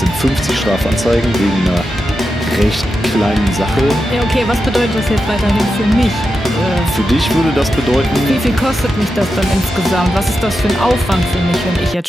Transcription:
0.06 D1 D2 A2 D3 A5, kick, crash
0.18 F5
0.27 D1 D2 A2 D3 D5, kick
0.38 D2 A2 D#5, kick
0.48 C2 D2 A2 D3 F5, snare, crash
0.59 D2 A2 D#5
0.70 D1 D2 A2 D3 D5
0.80 D2 A2 C5, kick
0.91 D1 D2 A2 D3 D5, kick, crash
1.12 D1 D2 A2 D3, kick
1.23 D2 A2 A#4, kick
1.34 D1 D2 A2 D3 A4, snare, crash
1.45 D4
1.55 D2 A2 D3 F4
1.65 D2 A2 A4, kick
1.77 G#1 G#2 D#3 G#3 G#4, kick, crash
1.90 C5
1.98 G#1 G#2 D#3 G#3 F5, kick
2.08 G#2 D#3 D5, kick
2.19 D#1 D#2 A#2 D#3 D#5, snare, crash
2.30 D#2 A#2
2.40 D#1 D#2 A#2 D#3, snare
2.52 D#2 A#2, snare
2.61 D1 D2 A2 D3 F3 D4 A4, kick, crash
2.83 D1 D2 A2 D3, kick
2.94 D2 A2, kick
3.04 D1 D2 A2 D3, snare, crash
3.15 A#5
3.25 D2 A2 D3 G5
3.34 D2 A2 D#5, kick
3.47 D1 D2 A2 D3 F5, kick, crash
3.57 A5
3.68 D1 D2 A2 D3 G5, kick
3.79 D2 A2 G#5, kick
3.89 C2 D2 A2 D3 A5, snare, crash
4.00 D2 A2 D5
4.09 D1 D2 A2 D3 F5
4.21 D2 A2 A5, kick
4.31 D1 D2 A2 D3 A5, kick, crash
4.43 A#5
4.53 D1 D2 A2 D3 G5, kick
4.64 D2 A2 F#5, kick
4.74 D1 D2 A2 D3 F5, snare, crash
4.86 A4
4.95 D2 A2 D3 D5
5.06 D2 A2 F5, kick
5.17 C2 C3 G3 C4 C5 G5, kick, crash
5.29 A#5
5.38 C2 C3 G3 C4 C6, kick
5.49 C3 G3 A5, kick
5.59 C2 C3 G3 C4 G5, snare, crash
5.69 C3 G3 C5
5.79 C2 C3 G3 C4 D#5
5.91 C3 G3 G5, kick
6.01 D1 D2 A2 D3 A3 F4 D5 F5, kick, crash
6.13 A5
6.23 D1 D2 A2 D3 G5, kick
6.34 D2 A2 E5, kick
6.43 D1 D2 A2 D3 F5, snare, crash
6.58 A5
6.66 D2 A2 D3 G5
6.77 D2 A2 A#5, kick
6.87 D1 D2 A2 D3 A5, kick, crash
6.98 C6
7.09 D1 D2 A2 D3 D6, kick
7.19 D2 A2 A#5, kick
7.29 C2 D2 A2 D3 A5, snare, crash
7.41 D2 A2 G5
7.50 D1 D2 A2 D3 F#5
7.61 D2 A2 E5, kick
7.71 D1 D2 A2 D3 F5, kick, crash
7.84 D#5
7.93 D1 D2 A2 D3 F5, kick
8.04 D2 A2 G5, kick
8.14 D1 D2 A2 D3 F5, snare, crash
8.26 D5
8.36 D2 A2 D3
8.46 D2 A2, kick
8.56 G#1 G#2 D#3 G#3 D#4 D#5, kick, crash
8.78 D1 G#2 D#3 G#3, kick
8.89 G#2 D#3, kick
8.99 D#1 D#2 A#2 D#3 A#3, snare
9.10 D#2 A#2
9.21 E1 D#2 A#2 D#3, snare
9.32 D#2 A#2, snare
9.40 F1 F2 C3 F3 A3 F4 C5 G5, kick, crash, china
9.53 kick
9.64 F1 A4 F5, kick
9.85 F1 C5 A5, snare, china
10.06 C2 A#4 G5, kick
10.17 kick
10.27 C2 A4 F5, kick, china
10.38 kick
10.47 F1 F2 C3 F3 G4 D#5
10.59 kick
10.68 F1 F2 C3 F3 D5, snare, china
10.72 F4
10.91 F1 G4 D#5, kick
11.01 kick
11.11 F1 F2 C3 F3 A4 F5, kick, china
11.23 kick
11.33 F1 A4 F5, kick
11.54 F1 A4 D#5, snare, china
11.75 F1 F4 D5, kick
11.86 kick

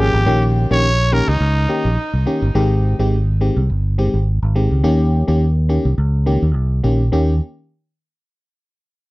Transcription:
Already playing: F3
0.00 A#3 C#4 G4 G#4
0.14 G#1
0.26 A#1 D#3 A#3 C#4 G4
0.71 A#1 D#3 A#3 C#4 G4 C#5
1.12 D#3 A#3 C#4 G4 A#4
1.28 C#2 D#4
1.41 C#2
1.69 D#3 A#3 C#4 G4
1.85 A#1
2.14 C2
2.26 D#3 A#3 C#4 G4
2.42 G1
2.55 G#1 D#3 G#3 C4 G4
2.99 G#1 D#3 G#3 C4 G4
3.40 D#3 G#3 C4 G4
3.56 C2
3.69 G1
3.98 D#3 G#3 C4 G4
4.14 G#1
4.42 G#1
4.55 D#3 G#3 C4 G4
4.71 C#2
4.83 D#2 D#3 A#3 C#4 G4
5.28 D#2 D#3 A#3 C#4 G4
5.69 D#3 A#3 C#4 G4
5.85 C2
5.98 C#2
6.26 D#3 A#3 C#4 G4
6.42 D#2
6.55 C2
6.83 A#1 D#3 A#3 C#4 G4
7.12 D#2 D#3 A#3 C#4 G4

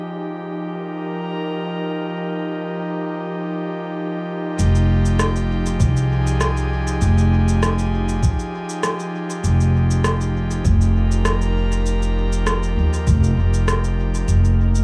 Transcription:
Already playing: F3 D#4 G4 G#4
0.57 A#4
4.59 F1, cabasa
4.75 cabasa
5.05 cabasa
5.19 cross-stick, cabasa
5.36 cabasa
5.46 G#4
5.66 cabasa
5.80 C2, kick, cabasa
5.97 cabasa
6.27 cabasa
6.41 cross-stick, cabasa
6.57 cabasa
6.87 cabasa
7.01 F1, cabasa
7.18 cabasa
7.48 cabasa
7.63 cross-stick, cabasa
7.79 cabasa
8.09 cabasa
8.23 kick, cabasa
8.39 cabasa
8.69 cabasa
8.83 cross-stick, cabasa
9.00 cabasa
9.30 cabasa
9.44 F1, cabasa
9.61 cabasa
9.91 cabasa
10.04 cross-stick, cabasa
10.21 cabasa
10.51 cabasa
10.65 F1, kick, cabasa
10.75 A#4
10.81 cabasa
11.11 cabasa
11.25 cross-stick, cabasa
11.42 cabasa
11.72 cabasa
11.86 cabasa
12.02 cabasa
12.32 cabasa
12.47 cross-stick, cabasa
12.63 cabasa
12.77 D#2
12.93 cabasa
13.07 F1, kick, cabasa
13.24 cabasa
13.37 F1
13.54 cabasa
13.68 cross-stick, cabasa
13.84 cabasa
14.14 cabasa
14.28 F1 A#3, cabasa
14.45 cabasa
14.75 cabasa

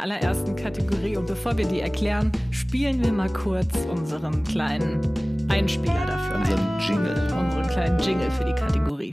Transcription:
0.21 G1 B3 D4 F#4 A4, kick, closed hi-hat
0.46 closed hi-hat
0.58 closed hi-hat
0.80 muted upright bass stroke, kick, closed hi-hat
0.92 A1 E4 A4, snare, closed hi-hat
1.14 F#4 B4, closed hi-hat
1.27 F#4 B4, closed hi-hat
1.50 D4 G4, kick, closed hi-hat
1.61 C2 D4 D#4 G4 A4, closed hi-hat
1.86 closed hi-hat
1.98 closed hi-hat
2.21 kick, closed hi-hat
2.34 B1, snare, closed hi-hat
2.57 closed hi-hat
2.69 closed hi-hat
2.93 closed hi-hat
3.02 C#2 C#4 F#4 G4 B4, kick, closed hi-hat
3.28 closed hi-hat
3.40 closed hi-hat
3.62 muted upright bass stroke, kick, closed hi-hat
3.72 D#2 C#4 F4 G4 A#4, snare, closed hi-hat
3.97 closed hi-hat
4.09 snare, closed hi-hat
4.33 kick, closed hi-hat
4.46 D2, closed hi-hat
4.68 closed hi-hat
4.78 C4 E4 F#4 B4, closed hi-hat
5.03 kick, closed hi-hat
5.16 D2, snare, closed hi-hat
5.39 closed hi-hat
5.49 C4 E4 F#4 B4, kick, closed hi-hat
5.75 closed hi-hat
5.86 G1 F#4, kick, closed hi-hat
6.11 closed hi-hat
6.23 closed hi-hat
6.44 E4, muted upright bass stroke, kick, closed hi-hat
6.57 A1, snare, closed hi-hat
6.79 closed hi-hat
6.91 D#3 A3 D4 G4, closed hi-hat
6.96 D4
7.16 kick, closed hi-hat
7.28 C2, closed hi-hat
7.32 C4
7.51 closed hi-hat
7.64 B3, closed hi-hat
7.86 kick, closed hi-hat
7.97 C2 A3 D4 D#4 G4, snare, closed hi-hat
8.02 C4
8.22 closed hi-hat
8.34 B3, closed hi-hat
8.57 A3, closed hi-hat
8.69 C#2, kick, closed hi-hat

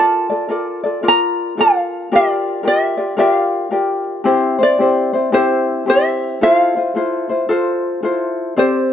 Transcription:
Already playing: F4 A4 A#4 D5 A5
0.30 F4 A4 D5
0.49 F4 A4 A#4 D5
0.84 F4 A4 D5
1.03 F4 A#4 D5
1.08 A#5
1.57 F4 A4 A#4 D5 F5
2.12 F4 G4 A#4 D5
2.63 F4 G4 A#4 D5
2.68 E5
2.97 F4 G4 D5
3.17 F4 G4 A#4 D5 E5
3.31 F5
3.71 F4 G4 A#4 D5
4.24 C4 E4 G4 C5
4.59 C4 E4 C5
4.63 D5
4.79 C4 E4 G4 C5
5.13 C4 E4 C5
5.32 C4 E4 G4 C5
5.86 C4 E4 G4 C5 E5
6.41 E4 F4 A4 C5 F5
6.76 E4 F4 C5
6.95 E4 F4 A4 C5
7.29 E4 F4 C5
7.49 F4 A4 C5
8.03 E4 F4 A4 C5
8.57 C4 G4 C5 D5

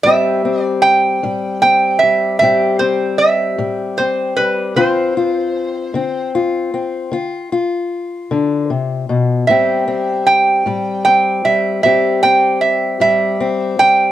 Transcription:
0.03 A2 G3 C4 G4 E5
0.45 C4
0.62 D5
0.82 G5
1.23 A2 G3
1.62 C4 G5
1.99 E5
2.03 G3
2.39 A2 G3 C4 E5
2.43 G4
2.79 C4 C5
3.18 E5
3.58 A2 G3
3.98 C4 C5
4.36 G3 B4
4.76 D3 C4 F4 C5
5.17 F4
5.94 D3 C4
6.35 F4
6.74 C4
7.12 D3 F4
7.52 F4
8.31 D3
8.70 C3
9.09 B2
9.47 A2 G3 C4 G4 E5
9.88 C4
10.27 G5
10.66 A2 G3
11.05 C4 G5
11.45 G3 E5
11.83 A2 G3 C4 G4 E5
12.23 C4 G5
12.61 E5
13.00 A2 G3 E5
13.40 C4
13.79 G3 G5

